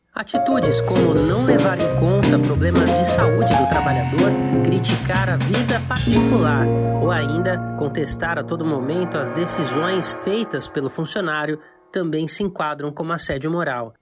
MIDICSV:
0, 0, Header, 1, 6, 480
1, 0, Start_track
1, 0, Key_signature, -5, "minor"
1, 0, Tempo, 320856
1, 944, Time_signature, 4, 2, 24, 8
1, 5748, Tempo, 344037
1, 6708, Tempo, 375940
1, 7668, Tempo, 426439
1, 8628, Tempo, 458365
1, 15999, End_track
2, 0, Start_track
2, 0, Title_t, "Upright piano"
2, 0, Program_c, 0, 0
2, 503, Note_on_c, 0, 77, 69
2, 523, Note_on_c, 0, 73, 58
2, 763, Note_on_c, 0, 75, 67
2, 781, Note_off_c, 0, 73, 0
2, 799, Note_off_c, 0, 77, 0
2, 803, Note_on_c, 0, 72, 53
2, 927, Note_off_c, 0, 75, 0
2, 938, Note_on_c, 0, 73, 80
2, 949, Note_off_c, 0, 72, 0
2, 966, Note_on_c, 0, 70, 62
2, 1385, Note_off_c, 0, 73, 0
2, 1400, Note_off_c, 0, 70, 0
2, 1431, Note_on_c, 0, 49, 53
2, 1438, Note_on_c, 0, 73, 71
2, 1439, Note_on_c, 0, 56, 49
2, 1440, Note_on_c, 0, 53, 50
2, 1449, Note_on_c, 0, 60, 59
2, 1462, Note_on_c, 0, 70, 62
2, 1701, Note_off_c, 0, 49, 0
2, 1705, Note_off_c, 0, 56, 0
2, 1706, Note_off_c, 0, 53, 0
2, 1711, Note_off_c, 0, 60, 0
2, 1726, Note_on_c, 0, 71, 74
2, 1727, Note_off_c, 0, 70, 0
2, 1744, Note_off_c, 0, 73, 0
2, 1745, Note_on_c, 0, 68, 60
2, 2182, Note_off_c, 0, 68, 0
2, 2212, Note_off_c, 0, 71, 0
2, 2212, Note_on_c, 0, 74, 82
2, 2215, Note_on_c, 0, 50, 61
2, 2220, Note_on_c, 0, 53, 61
2, 2228, Note_on_c, 0, 61, 77
2, 2229, Note_on_c, 0, 56, 61
2, 2234, Note_on_c, 0, 71, 59
2, 2365, Note_off_c, 0, 50, 0
2, 2368, Note_off_c, 0, 53, 0
2, 2371, Note_off_c, 0, 61, 0
2, 2372, Note_off_c, 0, 56, 0
2, 2666, Note_off_c, 0, 71, 0
2, 2684, Note_on_c, 0, 75, 78
2, 2701, Note_off_c, 0, 74, 0
2, 2708, Note_on_c, 0, 72, 62
2, 3337, Note_on_c, 0, 51, 50
2, 3349, Note_on_c, 0, 55, 48
2, 3351, Note_on_c, 0, 58, 49
2, 3355, Note_on_c, 0, 62, 54
2, 3612, Note_off_c, 0, 51, 0
2, 3618, Note_off_c, 0, 55, 0
2, 3619, Note_off_c, 0, 58, 0
2, 3621, Note_off_c, 0, 62, 0
2, 4061, Note_off_c, 0, 75, 0
2, 4073, Note_off_c, 0, 72, 0
2, 4100, Note_on_c, 0, 51, 58
2, 4110, Note_on_c, 0, 54, 57
2, 4112, Note_on_c, 0, 57, 57
2, 4118, Note_on_c, 0, 60, 74
2, 4266, Note_off_c, 0, 51, 0
2, 4271, Note_off_c, 0, 54, 0
2, 4272, Note_off_c, 0, 57, 0
2, 4275, Note_off_c, 0, 60, 0
2, 4306, Note_on_c, 0, 77, 82
2, 4327, Note_on_c, 0, 72, 69
2, 4597, Note_off_c, 0, 72, 0
2, 4616, Note_off_c, 0, 77, 0
2, 4620, Note_on_c, 0, 75, 84
2, 4633, Note_on_c, 0, 72, 65
2, 4779, Note_off_c, 0, 72, 0
2, 4788, Note_off_c, 0, 75, 0
2, 4804, Note_on_c, 0, 73, 94
2, 4825, Note_on_c, 0, 70, 72
2, 5088, Note_off_c, 0, 70, 0
2, 5102, Note_off_c, 0, 73, 0
2, 5108, Note_on_c, 0, 77, 82
2, 5124, Note_on_c, 0, 73, 64
2, 5267, Note_off_c, 0, 73, 0
2, 5274, Note_off_c, 0, 77, 0
2, 5291, Note_on_c, 0, 80, 94
2, 5296, Note_on_c, 0, 77, 70
2, 5566, Note_off_c, 0, 80, 0
2, 5569, Note_off_c, 0, 77, 0
2, 5597, Note_on_c, 0, 82, 98
2, 5611, Note_on_c, 0, 78, 73
2, 6218, Note_on_c, 0, 49, 59
2, 6228, Note_on_c, 0, 56, 58
2, 6229, Note_on_c, 0, 53, 54
2, 6230, Note_on_c, 0, 60, 66
2, 6671, Note_off_c, 0, 49, 0
2, 6676, Note_off_c, 0, 56, 0
2, 6677, Note_off_c, 0, 53, 0
2, 6681, Note_off_c, 0, 60, 0
2, 6692, Note_on_c, 0, 49, 53
2, 6697, Note_on_c, 0, 56, 50
2, 6698, Note_on_c, 0, 53, 52
2, 6702, Note_on_c, 0, 60, 63
2, 6967, Note_off_c, 0, 49, 0
2, 6969, Note_off_c, 0, 56, 0
2, 6970, Note_off_c, 0, 53, 0
2, 6971, Note_off_c, 0, 60, 0
2, 8095, Note_off_c, 0, 82, 0
2, 8101, Note_off_c, 0, 78, 0
2, 8551, Note_on_c, 0, 46, 58
2, 8602, Note_on_c, 0, 56, 55
2, 8645, Note_on_c, 0, 58, 52
2, 8655, Note_on_c, 0, 82, 75
2, 8685, Note_on_c, 0, 61, 67
2, 9110, Note_on_c, 0, 65, 41
2, 9180, Note_on_c, 0, 70, 38
2, 9268, Note_on_c, 0, 73, 35
2, 9367, Note_on_c, 0, 77, 31
2, 9456, Note_off_c, 0, 82, 0
2, 9472, Note_on_c, 0, 82, 33
2, 9584, Note_on_c, 0, 85, 29
2, 9704, Note_on_c, 0, 89, 29
2, 12758, Note_off_c, 0, 46, 0
2, 12806, Note_off_c, 0, 56, 0
2, 12847, Note_off_c, 0, 58, 0
2, 12887, Note_off_c, 0, 61, 0
2, 13270, Note_off_c, 0, 65, 0
2, 13340, Note_off_c, 0, 70, 0
2, 13428, Note_off_c, 0, 73, 0
2, 13527, Note_off_c, 0, 77, 0
2, 13632, Note_off_c, 0, 82, 0
2, 13744, Note_off_c, 0, 85, 0
2, 13864, Note_off_c, 0, 89, 0
2, 15999, End_track
3, 0, Start_track
3, 0, Title_t, "Upright bass"
3, 0, Program_c, 1, 32
3, 939, Note_on_c, 1, 34, 67
3, 1849, Note_off_c, 1, 34, 0
3, 1907, Note_on_c, 1, 35, 68
3, 2633, Note_off_c, 1, 35, 0
3, 2853, Note_on_c, 1, 36, 73
3, 3300, Note_off_c, 1, 36, 0
3, 3319, Note_on_c, 1, 48, 72
3, 3772, Note_off_c, 1, 48, 0
3, 3810, Note_on_c, 1, 41, 74
3, 4724, Note_off_c, 1, 41, 0
3, 4757, Note_on_c, 1, 34, 82
3, 5214, Note_off_c, 1, 34, 0
3, 5246, Note_on_c, 1, 41, 77
3, 5708, Note_off_c, 1, 41, 0
3, 5739, Note_on_c, 1, 29, 72
3, 6470, Note_off_c, 1, 29, 0
3, 6705, Note_on_c, 1, 34, 71
3, 7291, Note_off_c, 1, 34, 0
3, 7315, Note_on_c, 1, 36, 54
3, 7471, Note_off_c, 1, 36, 0
3, 7479, Note_on_c, 1, 35, 66
3, 7644, Note_off_c, 1, 35, 0
3, 7657, Note_on_c, 1, 29, 73
3, 8394, Note_off_c, 1, 29, 0
3, 8426, Note_on_c, 1, 35, 70
3, 8605, Note_off_c, 1, 35, 0
3, 8615, Note_on_c, 1, 34, 76
3, 12776, Note_off_c, 1, 34, 0
3, 15999, End_track
4, 0, Start_track
4, 0, Title_t, "Cymbal swell"
4, 8914, Note_on_c, 9, 59, 45
4, 12359, Note_off_c, 9, 59, 0
4, 15999, End_track
5, 0, Start_track
5, 0, Title_t, "Muted upright bass strokes"
5, 2689, Note_on_c, 9, 29, 39
5, 2839, Note_off_c, 9, 29, 0
5, 6517, Note_on_c, 9, 29, 40
5, 6657, Note_off_c, 9, 29, 0
5, 15999, End_track
6, 0, Start_track
6, 0, Title_t, "Drums"
6, 945, Note_on_c, 9, 25, 38
6, 947, Note_on_c, 9, 36, 27
6, 1096, Note_off_c, 9, 36, 0
6, 1426, Note_on_c, 9, 38, 55
6, 1426, Note_on_c, 9, 44, 47
6, 1576, Note_off_c, 9, 38, 0
6, 1576, Note_off_c, 9, 44, 0
6, 1731, Note_on_c, 9, 36, 76
6, 1734, Note_on_c, 9, 51, 60
6, 1880, Note_off_c, 9, 36, 0
6, 1884, Note_off_c, 9, 51, 0
6, 1906, Note_off_c, 9, 25, 0
6, 1906, Note_on_c, 9, 25, 39
6, 2373, Note_on_c, 9, 38, 56
6, 2373, Note_on_c, 9, 44, 56
6, 2523, Note_off_c, 9, 38, 0
6, 2523, Note_off_c, 9, 44, 0
6, 2679, Note_on_c, 9, 38, 34
6, 2829, Note_off_c, 9, 38, 0
6, 2852, Note_on_c, 9, 36, 31
6, 2857, Note_off_c, 9, 25, 0
6, 2857, Note_on_c, 9, 25, 41
6, 3002, Note_off_c, 9, 36, 0
6, 3334, Note_on_c, 9, 38, 61
6, 3334, Note_on_c, 9, 44, 53
6, 3484, Note_off_c, 9, 38, 0
6, 3484, Note_off_c, 9, 44, 0
6, 3637, Note_on_c, 9, 38, 33
6, 3787, Note_off_c, 9, 38, 0
6, 3809, Note_on_c, 9, 36, 29
6, 3816, Note_off_c, 9, 25, 0
6, 3816, Note_on_c, 9, 25, 42
6, 3958, Note_off_c, 9, 36, 0
6, 4115, Note_on_c, 9, 38, 53
6, 4264, Note_off_c, 9, 38, 0
6, 4282, Note_on_c, 9, 38, 54
6, 4282, Note_on_c, 9, 44, 61
6, 4432, Note_off_c, 9, 38, 0
6, 4432, Note_off_c, 9, 44, 0
6, 4592, Note_on_c, 9, 38, 37
6, 4742, Note_off_c, 9, 38, 0
6, 4758, Note_off_c, 9, 25, 0
6, 4758, Note_on_c, 9, 25, 44
6, 4764, Note_on_c, 9, 36, 30
6, 4914, Note_off_c, 9, 36, 0
6, 5248, Note_on_c, 9, 38, 59
6, 5248, Note_on_c, 9, 44, 51
6, 5397, Note_off_c, 9, 38, 0
6, 5397, Note_off_c, 9, 44, 0
6, 5547, Note_on_c, 9, 51, 66
6, 5557, Note_on_c, 9, 36, 74
6, 5697, Note_off_c, 9, 51, 0
6, 5707, Note_off_c, 9, 36, 0
6, 5739, Note_off_c, 9, 25, 0
6, 5739, Note_on_c, 9, 25, 43
6, 6219, Note_on_c, 9, 38, 59
6, 6219, Note_on_c, 9, 44, 56
6, 6358, Note_off_c, 9, 38, 0
6, 6358, Note_off_c, 9, 44, 0
6, 6703, Note_on_c, 9, 36, 29
6, 6709, Note_off_c, 9, 25, 0
6, 6709, Note_on_c, 9, 25, 44
6, 6831, Note_off_c, 9, 36, 0
6, 7160, Note_on_c, 9, 38, 55
6, 7160, Note_on_c, 9, 44, 60
6, 7288, Note_off_c, 9, 38, 0
6, 7288, Note_off_c, 9, 44, 0
6, 7488, Note_on_c, 9, 38, 35
6, 7616, Note_off_c, 9, 38, 0
6, 7804, Note_on_c, 9, 38, 49
6, 7917, Note_off_c, 9, 38, 0
6, 7958, Note_on_c, 9, 38, 73
6, 8028, Note_off_c, 9, 25, 0
6, 8071, Note_off_c, 9, 38, 0
6, 8119, Note_on_c, 9, 38, 55
6, 8119, Note_on_c, 9, 44, 56
6, 8232, Note_off_c, 9, 38, 0
6, 8232, Note_off_c, 9, 44, 0
6, 8427, Note_on_c, 9, 49, 61
6, 8432, Note_on_c, 9, 36, 61
6, 8539, Note_off_c, 9, 49, 0
6, 8545, Note_off_c, 9, 36, 0
6, 8615, Note_on_c, 9, 36, 48
6, 8615, Note_on_c, 9, 49, 57
6, 8720, Note_off_c, 9, 49, 0
6, 8721, Note_off_c, 9, 36, 0
6, 15999, End_track
0, 0, End_of_file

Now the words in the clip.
Atitudes como não levar em conta problemas de saúde do trabalhador, criticar a vida particular ou ainda contestar a todo momento as decisões feitas pelo funcionário também se enquadram como assédio moral.